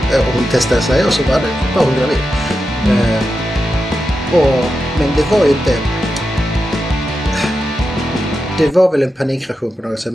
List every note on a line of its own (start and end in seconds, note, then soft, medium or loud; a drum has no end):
0.02 0.16 A1 medium
0.02 0.18 A2 loud
0.02 0.19 E3 loud
0.02 0.20 A3 loud
0.02 kick loud
0.02 crash medium
0.19 0.34 A1 loud
0.19 0.36 A2 medium
0.19 0.36 E3 loud
0.19 0.37 A3 loud
0.19 kick loud
0.19 crash medium
0.37 0.51 A1 loud
0.37 0.54 A2 medium
0.37 0.55 E3 medium
0.37 0.56 A3 medium
0.37 snare loud
0.37 crash medium
0.55 0.69 A1 medium
0.55 0.71 A2 loud
0.55 0.71 E3 medium
0.55 0.73 A3 loud
0.55 crash medium
0.72 0.99 A1 medium
0.72 0.89 A2 loud
0.72 0.89 E3 loud
0.72 0.91 A3 loud
0.72 kick loud
0.72 crash medium
0.90 1.08 A2 medium
0.90 1.08 E3 medium
0.90 1.09 A3 medium
0.90 kick medium
0.90 crash medium
1.08 1.21 A1 medium
1.08 1.25 A2 medium
1.08 1.26 E3 loud
1.08 1.26 A3 loud
1.08 snare loud
1.08 crash loud
1.26 1.40 D2 medium
1.26 1.42 D3 loud
1.26 1.43 A3 loud
1.26 1.43 D4 loud
1.26 kick loud
1.26 crash medium
1.44 1.57 D2 medium
1.44 1.60 D3 medium
1.44 1.61 A3 loud
1.44 1.62 D4 loud
1.44 crash medium
1.61 1.75 F#2 loud
1.61 1.77 D3 medium
1.61 1.79 A3 loud
1.61 1.78 D4 loud
1.61 kick medium
1.61 crash medium
1.79 2.06 D2 loud
1.79 1.95 D3 loud
1.79 1.95 A3 medium
1.79 1.96 D4 loud
1.79 snare loud
1.79 crash medium
1.96 2.13 D3 medium
1.96 2.13 A3 loud
1.96 2.14 D4 loud
1.96 crash medium
2.14 2.31 D3 medium
2.14 2.28 D3 medium
2.14 2.31 A3 loud
2.14 2.31 D4 loud
2.14 kick loud
2.14 crash medium
2.32 2.46 D2 loud
2.32 2.48 D3 medium
2.32 2.48 A3 loud
2.32 2.49 D4 medium
2.32 kick medium
2.32 crash medium
2.49 2.63 F#2 medium
2.49 2.66 D3 loud
2.49 2.66 A3 medium
2.49 2.67 D4 loud
2.49 snare loud
2.49 crash medium
2.67 2.81 B1 medium
2.67 2.84 D3 loud
2.67 2.84 A3 medium
2.67 2.85 D4 medium
2.67 crash medium
2.85 2.98 A1 medium
2.85 3.01 A2 medium
2.85 3.02 E3 loud
2.85 3.02 A3 loud
2.85 kick loud
2.85 crash medium
3.02 3.16 A1 medium
3.02 3.19 A2 loud
3.02 3.21 E3 loud
3.02 3.20 A3 medium
3.02 kick medium
3.02 crash medium
3.20 3.34 A1 loud
3.20 3.37 A2 medium
3.20 3.38 E3 loud
3.20 3.37 A3 loud
3.20 snare loud
3.20 crash medium
3.38 3.52 A1 medium
3.38 3.55 A2 medium
3.38 3.56 E3 medium
3.38 3.55 A3 medium
3.38 crash medium
3.55 3.82 A1 medium
3.55 3.72 A2 loud
3.55 3.72 E3 loud
3.55 3.72 A3 loud
3.55 kick loud
3.55 crash medium
3.73 3.89 A2 medium
3.73 3.91 E3 medium
3.73 3.90 A3 medium
3.73 kick medium
3.73 crash medium
3.90 4.04 D#2 loud
3.90 4.07 A2 medium
3.90 4.10 E3 loud
3.90 4.08 A3 loud
3.90 snare loud
3.90 crash medium
4.09 4.22 E1 medium
4.09 4.26 E2 loud
4.09 4.26 B2 loud
4.09 4.27 E3 loud
4.09 kick loud
4.09 crash medium
4.27 4.40 E1 medium
4.27 4.43 E2 loud
4.27 4.43 B2 loud
4.27 4.45 E3 loud
4.27 crash loud
4.44 4.57 A1 medium
4.44 4.61 E2 medium
4.44 4.61 B2 medium
4.44 4.62 E3 loud
4.44 kick loud
4.44 crash medium
4.62 4.88 E1 loud
4.62 4.78 E2 loud
4.62 4.78 B2 loud
4.62 4.79 E3 loud
4.62 snare loud
4.62 crash loud
4.79 4.96 E2 loud
4.79 4.96 B2 loud
4.79 4.96 E3 medium
4.79 crash medium
4.97 5.13 E2 loud
4.97 5.10 E2 loud
4.97 5.13 B2 loud
4.97 5.14 E3 loud
4.97 kick loud
4.97 crash medium
5.15 5.28 E1 loud
5.15 5.31 E2 medium
5.15 5.31 B2 loud
5.15 5.32 E3 medium
5.15 kick medium
5.15 crash medium
5.32 5.45 G#1 medium
5.32 5.50 E2 medium
5.32 5.50 B2 loud
5.32 5.50 E3 loud
5.32 snare loud
5.32 crash medium
5.49 5.62 E1 loud
5.49 5.67 E2 loud
5.49 5.67 B2 loud
5.49 5.67 E3 loud
5.49 crash medium
5.68 5.81 A1 loud
5.68 5.84 A2 loud
5.68 5.85 E3 loud
5.68 5.85 A3 loud
5.68 kick loud
5.68 crash medium
5.85 5.98 A1 medium
5.85 6.02 A2 medium
5.85 6.03 E3 loud
5.85 6.03 A3 loud
5.85 kick loud
5.85 crash medium
6.02 6.16 A1 loud
6.02 6.20 A2 medium
6.02 6.21 E3 loud
6.02 6.21 A3 loud
6.02 snare loud
6.02 crash medium
6.20 6.34 A1 medium
6.20 6.37 A2 medium
6.20 6.38 E3 loud
6.20 6.38 A3 loud
6.20 crash medium
6.37 6.64 A1 medium
6.37 6.55 A2 loud
6.37 6.56 E3 loud
6.37 6.56 A3 loud
6.37 kick loud
6.37 crash medium
6.55 6.73 A2 medium
6.55 6.73 E3 medium
6.55 6.73 A3 medium
6.55 kick medium
6.55 crash medium
6.72 6.86 A1 medium
6.72 6.90 A2 medium
6.72 6.90 E3 loud
6.72 6.90 A3 loud
6.72 snare loud
6.72 crash medium
6.90 7.04 D2 medium
6.90 7.07 D3 loud
6.90 7.08 A3 loud
6.90 7.08 D4 loud
6.90 kick loud
6.90 crash medium
7.08 7.21 D2 medium
7.08 7.25 D3 loud
7.08 7.25 A3 loud
7.08 7.26 D4 loud
7.08 crash medium
7.25 7.39 F#2 loud
7.25 7.43 D3 medium
7.25 7.43 A3 medium
7.25 7.44 D4 medium
7.25 kick medium
7.25 crash medium
7.43 7.69 D2 loud
7.43 7.61 D3 loud
7.43 7.61 A3 loud
7.43 7.62 D4 loud
7.43 snare loud
7.43 crash medium
7.61 7.78 D3 medium
7.61 7.79 A3 medium
7.61 7.79 D4 medium
7.61 crash medium
7.79 7.92 E1 medium
7.79 7.96 E2 loud
7.79 7.96 B2 loud
7.79 7.97 E3 loud
7.79 kick loud
7.79 snare medium
7.96 8.09 E1 medium
7.96 8.14 E2 medium
7.96 8.14 B2 medium
7.96 8.15 E3 medium
7.96 snare medium
8.13 8.27 G#1 medium
8.13 8.31 E2 medium
8.13 8.31 B2 loud
8.13 8.32 E3 loud
8.13 snare loud
8.30 8.44 E1 medium
8.30 8.49 E2 loud
8.30 8.49 B2 medium
8.30 8.49 E3 loud
8.30 snare medium
8.48 8.59 G1 medium
8.48 8.64 G2 medium
8.48 8.64 D3 medium
8.48 8.65 G3 loud
8.66 8.71 G1 medium